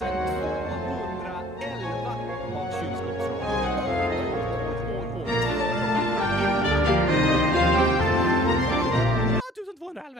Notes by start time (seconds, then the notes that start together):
Already playing: C2 F#3 C4 F#4 C5 F#5
0.17 D#2 F#3 C4 F#4 A#4 C5
0.41 G#3 G#5
0.65 F1 F2 F3 A3 C4 F4 A4 C5 A5
1.13 C5
1.35 A4
1.58 A#1 A#2 F3 A#3 C#5 A#5
1.71 C#4
1.82 F3 G#3 A#3 C#5 G#5
1.94 C#4
2.06 A#3 F4
2.16 C#4
2.28 F3 A#3 C#5 F5
2.38 C#4
2.50 F#1 F#2 F#3 A#3 F#4 F#5
2.61 C#4
2.72 A#3 C#5
2.85 C#4
2.95 C#3 A#3 A#4 C#5
3.07 C#4
3.18 A#3 C#5
3.29 C#4
3.40 C2 D#3 G#3 C4 D#4 C5 D#5 G#5
3.64 F#3 F#5
3.85 F1 F2 F3 A3 C4 D#4 A4 D#5 F5
4.10 D#3 D#5
4.32 A#1 A#2 C#3 F3 A#3 C#4 A#4 C#5
4.41 A#2
4.48 A#2
4.56 A#2
4.64 A#2
4.71 A#2
4.79 A#2
4.87 A#2
4.94 A#2
5.02 A#2
5.09 A#2
5.17 A#2
5.26 A#1 A#2 A#3 F4 A#4 D5 A#5
5.48 A3 D4 F4 A4 A5
5.72 F1 F5
5.95 D4 F4
6.17 G1 G3 A#3 G4 A#4 D5 G5
6.40 A#3 G4
6.62 D2 D3 A#3 D4 G4 D5
6.84 F3 A#3 F4 G4 F5
7.07 C2 D#3 C4 D#4 G4 C5 D#5
7.32 C4 G4
7.53 D#2 F3 F4 G4 C5 F5
7.57 C4
7.76 G3 C4 G4 G5
7.98 F2 A3 C4 F4 A4 C5 A5
8.23 C4 F4
8.46 C2 A#3 A#4 A#5
8.57 C4 C5 C6
8.68 C4 D4 F4 D5 D6
8.80 C4 C5 C6
8.91 A#1 A#2 D3 A#3 F4 G4 A#4 D5 A#5
9.05 F3
9.16 A3 A#3 A4 A5
9.28 D4